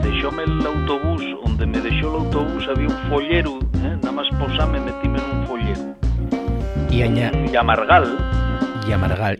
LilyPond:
<<
  \new Staff \with { instrumentName = "Clean electric guitar" } { \time 4/4 \key bes \dorian \tempo 4 = 105 <g des' f' c''>8 r8. <g des' f' c''>16 r8 <g des' f' des''>16 r8 <g des' f' c''>16 <g des' f' c''>16 r8 <g des' f' c''>16 | <aes des' f' c''>8 r8. <aes des' f' c''>16 r4 <aes des' f' c''>16 r16 <aes des' f' c''>16 r8 <aes des' f' c''>16 | <aes des' f' c''>8 r8. <aes des' f' c''>16 r8 <aes des' f' des''>16 r8 <aes des' f' c''>16 <aes des' f' c''>16 r8 <aes des' f' c''>16 | <g des' f' c''>8 r8. <g des' f' c''>16 r8 <g des' f' des''>16 r8 <g des' f' c''>16 <g des' f' c''>16 r8 <g des' f' c''>16 | }
  \new Staff \with { instrumentName = "Tenor saxophone" } { \time 4/4 \key bes \dorian g'8 g'2 r8 c'8 bes8 | c'4 c'8 ees'8 r4 des'8 c'8 | des'4 des'8 f'8 r4 bes8 g8~ | g8. bes8. c'2~ c'8 | }
  \new Staff \with { instrumentName = "Fingered electric bass" } { \clef bass \time 4/4 \key bes \dorian ees,16 r8 ees16 r16 ees,16 r16 f,16 r8 ees,8 r16 ees16 r16 a,,16 | bes,,16 r8 bes,16 r16 bes,,16 r16 c,16 r8 f,8 r8 des,16 a,,16 | bes,,16 r8 bes,16 r16 bes,,16 r16 c,16 r8 bes,,8 r16 bes,16 r16 d,16 | ees,16 r8 ees16 r16 ees,16 r16 f,16 r8 bes,,8 r8 f,,16 d,16 | }
  \new DrumStaff \with { instrumentName = "Drums" } \drummode { \time 4/4 <hh bd>16 sn16 hh16 bd16 <hh sn>8 hh8 hh8 <hh bd sn>16 bd16 <hh sn>16 bd16 <hho bd>16 sn16 | <hh bd>16 sn16 hh16 bd16 <hh sn>8 hh16 sn16 hh16 bd16 <hh bd sn>8 <hh sn>8 hho16 sn16 | <hh bd>16 sn16 hh16 bd16 <hh sn>8 hh16 sn16 hh8 <hh bd sn>8 <hh sn>16 bd16 <hho bd>16 sn16 | <hh bd>16 sn16 hh16 bd16 <hh sn>8 hh16 sn16 hh16 bd16 <hh bd sn>8 <hh sn>8 hho16 sn16 | }
>>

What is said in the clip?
deixome el autobús, onde me deixou o autobús había un follero, eh, nada máis posame metíme en un follero. Mm Y, aña- Un ¿eh? y amargal,